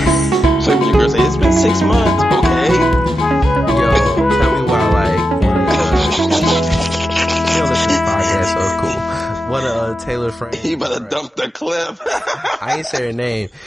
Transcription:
Already playing: fingered electric bass C#2, clean electric guitar C#3 C#4 E4 G#4
0.06 synth pluck E4, snare, low agogo
0.19 clean electric guitar G#3
0.32 synth pluck F#4, snare
0.44 fingered electric bass C#2, clean electric guitar C#3 A3 C#4 F#4 A4, synth pluck E4, kick, snare, muted conga, low agogo
0.68 fingered electric bass C#3, clean electric guitar C#4, synth pluck F#4, snare
0.81 snare, low agogo
0.93 clean electric guitar D#3, synth pluck G#4, kick, high conga
1.18 fingered electric bass C#2, clean electric guitar E3, synth pluck F#4, snare, muted conga, low conga, low agogo
1.42 fingered electric bass F#2, clean electric guitar F#3 G#4, synth pluck E4, kick, muted conga, high conga
1.56 synth pluck E4
1.68 clean electric guitar F#4, snare, muted conga, low agogo
1.81 synth pluck D#4, high conga
1.92 clean electric guitar G#4, kick, snare, high conga
2.05 synth pluck E4, snare, high conga, low agogo
2.18 clean electric guitar C#4, muted trumpet G#4, low conga
2.30 synth pluck F#4, snare, low conga
2.41 fingered electric bass E2, clean electric guitar E3 B3, synth pluck E4, muted trumpet F#4, kick, snare, crash, muted conga, low agogo
2.68 fingered electric bass B1, synth pluck F#4, muted trumpet B4, snare, muted conga, high conga
2.81 synth pluck E4, snare, low agogo
2.92 clean electric guitar E3, kick, high conga
3.05 fingered electric bass D#2, snare
3.17 clean electric guitar D#3, muted trumpet G#4, snare, low agogo
3.31 synth pluck C#4
3.42 fingered electric bass C#2, clean electric guitar C#3 G#4, muted trumpet B4, kick, snare, muted conga
3.56 synth pluck C#4
3.63 muted trumpet D#5
3.67 fingered electric bass B1, synth pluck E4, muted trumpet C#5, snare, low agogo
3.91 clean electric guitar E4, synth pluck G#4, kick, high conga
4.05 snare, low agogo
4.16 fingered electric bass C#2, clean electric guitar G#3, synth pluck E4, muted conga
4.20 muted trumpet B4
4.29 synth pluck G#4, snare
4.42 fingered electric bass C#2, clean electric guitar C#3 A4, synth pluck E4, kick, snare, muted conga, low agogo
4.67 fingered electric bass E2, synth pluck F#4, muted trumpet A4, snare, muted conga, high conga
4.79 synth pluck E4, snare, low agogo
4.91 clean electric guitar D#3, kick, high conga
5.04 fingered electric bass E2, snare
5.17 muted clean electric guitar stroke, snare, low conga, low agogo
5.31 synth pluck C#4
5.42 fingered electric bass F#2, clean electric guitar F#3 C#4 F#4, muted trumpet G#4, kick, muted conga, high conga
5.56 synth pluck C#4
5.67 fingered electric bass D#2, synth pluck E4, snare, low agogo
5.92 clean electric guitar G#3, synth pluck F#4, kick, high conga
6.05 snare, low agogo
6.17 fingered electric bass F#2, clean electric guitar F#3, synth pluck E4, muted conga
6.30 synth pluck D#4, snare
6.41 fingered electric bass E2, clean electric guitar E3 G#3, muted trumpet E4, synth pluck E4, muted conga, low agogo
6.46 clean electric guitar B3 F#4, synth pluck G#4
6.50 clean electric guitar G#4, synth pluck B4
6.55 synth pluck E5

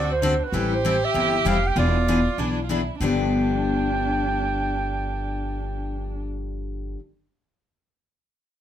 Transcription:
Already playing: upright bass D2, steel-string acoustic guitar D3 A3 C4 F#4 A4, violin F#4, clarinet D5
0.12 clarinet C5
0.22 steel-string acoustic guitar D3 A3 C4 F#4 A4, violin D4
0.44 clarinet B4
0.49 upright bass A1, violin F#4
0.53 steel-string acoustic guitar E3 G3 C4 E4 A4, violin G4
0.75 clarinet C5
0.85 steel-string acoustic guitar E3 G3 C4 E4 A4
1.05 clarinet E5
1.14 upright bass G1, steel-string acoustic guitar E3 G3 C4 E4 A4
1.45 upright bass F1, steel-string acoustic guitar E3 G3 C4 E4 A4, clarinet F5
1.67 clarinet G5
1.76 upright bass E1, steel-string acoustic guitar E3 B3 D4 G#4, violin F4, clarinet D5
2.08 steel-string acoustic guitar E3 B3 D4 G#4
2.38 upright bass B1, steel-string acoustic guitar E3 B3 D4 G#4, violin D4
2.64 violin F4
2.69 steel-string acoustic guitar E3 B3 D4 G#4, violin E4
3.00 upright bass G1, steel-string acoustic guitar G2 D3 F3 B3 D4 G4, violin D4, clarinet G5

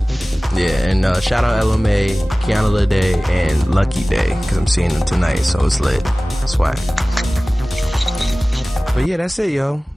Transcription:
Already playing: analog synth pad F3 C4 C5
0.09 acid bass C3
0.21 sub bass F1, acid bass F2, open hi-hat, tambourine
0.33 acid bass D#2, closed hi-hat
0.44 acid bass F2, kick, snare, clap, open hi-hat
0.56 acid bass F3, closed hi-hat, cowbell
0.68 sub bass F1, acid bass F1, open hi-hat, tambourine
0.79 acid bass F2, closed hi-hat
0.91 acid bass F2, kick, tambourine
1.03 acid bass C3, closed hi-hat
1.15 sub bass F1, acid bass F2, open hi-hat, tambourine
1.26 acid bass D#2, closed hi-hat, cowbell
1.38 acid bass F2, kick, snare, clap, tambourine
1.50 acid bass F3, closed hi-hat
1.61 acid bass F1, sub bass C2, open hi-hat, tambourine
1.73 acid bass F2, closed hi-hat
1.85 acid bass G#2, kick, tambourine, cowbell
1.97 acid bass C3, snare
2.08 sub bass F1, acid bass F2, open hi-hat, tambourine
2.20 acid bass D#2, closed hi-hat
2.32 acid bass F2, kick, snare, clap, tambourine
2.43 acid bass F3, closed hi-hat, cowbell
2.55 acid bass F1, sub bass F1, open hi-hat, tambourine
2.67 acid bass F2, closed hi-hat
2.79 acid bass F2, kick, tambourine
2.90 acid bass C3, closed hi-hat
3.02 sub bass F1, acid bass F2, open hi-hat, tambourine
3.14 acid bass D#2, closed hi-hat, cowbell
3.25 acid bass F2, kick, snare, clap, tambourine
3.37 acid bass F3, snare, closed hi-hat
3.49 acid bass F1, sub bass C2, open hi-hat, tambourine
3.61 acid bass F2, closed hi-hat
3.72 acid bass G#2, kick, tambourine, cowbell
3.84 acid bass C3
3.96 sub bass F1, acid bass F2, open hi-hat, tambourine
4.08 acid bass D#2, closed hi-hat
4.19 acid bass F2, kick, snare, clap, open hi-hat
4.31 acid bass F3, closed hi-hat, cowbell
4.43 acid bass F1, sub bass F1, open hi-hat, tambourine
4.54 acid bass F2, closed hi-hat
4.66 acid bass F2, kick, tambourine
4.78 acid bass C3, closed hi-hat
4.89 sub bass F1, acid bass F2, open hi-hat, tambourine
5.01 acid bass D#2, closed hi-hat, cowbell
5.13 acid bass F2, kick, snare, clap, tambourine
5.25 acid bass F3, closed hi-hat
5.36 acid bass F1, sub bass C2, open hi-hat, tambourine
5.48 acid bass F2, closed hi-hat
5.60 acid bass G#2, kick, tambourine, cowbell
5.71 acid bass C3, snare, closed hi-hat
5.83 sub bass F1, acid bass D#2, open hi-hat, tambourine
5.95 acid bass F2, closed hi-hat
6.06 acid bass G#2, kick, snare, clap, tambourine
6.18 acid bass F2, closed hi-hat, cowbell
6.30 sub bass F1, acid bass F3, open hi-hat, tambourine
6.42 acid bass C3, closed hi-hat
6.53 acid bass F2, analog synth pad A#3 D#5, kick, tambourine, shaker
6.65 acid bass C3, closed hi-hat, shaker
6.77 sub bass F1, acid bass F2, open hi-hat, tambourine
6.89 acid bass D#2, closed hi-hat, cowbell, shaker
7.00 acid bass F2, kick, snare, clap, tambourine, shaker
7.12 acid bass F3, snare, closed hi-hat, shaker
7.24 acid bass F1, sub bass C2, open hi-hat, tambourine
7.35 acid bass F2, closed hi-hat, shaker
7.47 acid bass G#2, kick, tambourine, cowbell, shaker
7.59 acid bass C3, shaker
7.71 sub bass F1, acid bass F2, open hi-hat, tambourine
7.82 acid bass D#2, closed hi-hat, shaker
7.94 acid bass F2, kick, snare, clap, open hi-hat, shaker
8.06 acid bass F3, closed hi-hat, cowbell, shaker
8.18 acid bass F1, sub bass F1, open hi-hat, tambourine
8.29 acid bass F2, closed hi-hat, shaker
8.41 acid bass F2, kick, tambourine, shaker
8.53 acid bass C3, closed hi-hat, shaker
8.64 sub bass F1, acid bass F2, open hi-hat, tambourine
8.76 acid bass D#2, closed hi-hat, cowbell, shaker
8.88 acid bass F2, kick, snare, clap, tambourine, shaker
9.00 acid bass F3, closed hi-hat, shaker

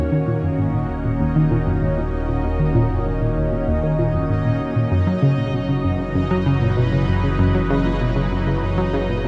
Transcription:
Already playing: analog synth bass D#1, analog synth pad D#3 A#3 C#4 F#4, synth texture D#4 D#5
0.12 synth arpeggio sound D#3
0.28 synth arpeggio sound A#2
0.43 synth arpeggio sound F#2
0.59 synth arpeggio sound G#2
0.74 synth arpeggio sound A#2
0.89 synth arpeggio sound D#2
1.05 synth arpeggio sound A#2
1.21 synth arpeggio sound D#2
1.36 synth arpeggio sound D#3
1.51 synth arpeggio sound A#2
1.67 synth arpeggio sound F#2
1.82 synth arpeggio sound G#2
1.98 synth arpeggio sound A#2
2.13 synth arpeggio sound D#2
2.29 synth arpeggio sound A#2
2.44 synth arpeggio sound D#2
2.60 synth arpeggio sound D#3
2.75 synth arpeggio sound A#2
2.90 synth arpeggio sound F#2
3.06 synth arpeggio sound G#2
3.22 synth arpeggio sound A#2
3.37 synth arpeggio sound D#2
3.52 synth arpeggio sound A#2
3.68 synth arpeggio sound D#2
3.83 synth arpeggio sound D#3
3.99 synth arpeggio sound A#2
4.14 synth arpeggio sound F#2
4.30 synth arpeggio sound G#2
4.45 synth arpeggio sound A#2
4.60 synth arpeggio sound D#2
4.76 synth arpeggio sound A#2
4.92 analog synth bass F#1, synth arpeggio sound F#2, analog synth pad F#3
5.07 synth arpeggio sound F#3
5.23 synth arpeggio sound C#3
5.38 synth arpeggio sound A#2
5.51 synth arpeggio sound B2, analog synth pad E3
5.69 synth arpeggio sound C#3
5.85 synth arpeggio sound F#2
6.00 synth arpeggio sound C#3
6.15 synth arpeggio sound F#2, analog synth pad B4
6.31 synth arpeggio sound F#3
6.46 synth arpeggio sound C#3
6.62 synth arpeggio sound A#2
6.77 synth arpeggio sound B2
6.93 synth arpeggio sound C#3
7.08 synth arpeggio sound F#2
7.24 synth arpeggio sound C#3
7.39 synth arpeggio sound F#2
7.55 synth arpeggio sound F#3
7.70 synth arpeggio sound C#3
7.85 synth arpeggio sound A#2
8.01 synth arpeggio sound B2
8.16 synth arpeggio sound C#3
8.32 synth arpeggio sound F#2
8.47 synth arpeggio sound C#3
8.63 synth arpeggio sound F#2
8.78 synth arpeggio sound F#3
8.94 synth arpeggio sound C#3
9.09 synth arpeggio sound A#2

